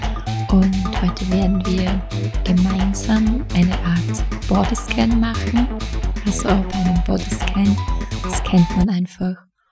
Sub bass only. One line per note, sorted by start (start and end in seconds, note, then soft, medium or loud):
0.27 0.43 A2 loud
0.73 0.89 A1 loud
1.19 1.35 A1 medium
1.65 1.82 A1 loud
2.11 2.28 A2 loud
2.57 2.74 A1 loud
3.04 3.20 A1 medium
3.50 3.66 A1 medium
3.96 4.12 A2 loud
4.42 4.59 A1 loud
4.88 5.05 A1 medium
5.34 5.51 E2 medium
5.81 5.97 A1 medium
6.27 6.43 F#1 loud
6.73 6.89 F#1 medium
7.19 7.36 F#1 loud
7.65 7.82 F#2 loud
8.11 8.28 F#1 loud
8.57 8.74 F#1 medium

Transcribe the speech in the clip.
Und heute werden wir gemeinsam eine Art Bodyscan machen. Also bei einem Bodyscan scannt man einfach